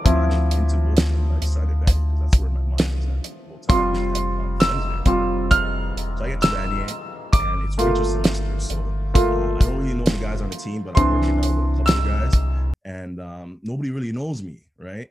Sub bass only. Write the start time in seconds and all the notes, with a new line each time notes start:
0.05 D2
1.42 D2
2.33 C2
3.70 F1
5.05 F1
5.96 E1
7.33 G1
8.70 G1
9.60 F1
10.97 C2
12.34 C2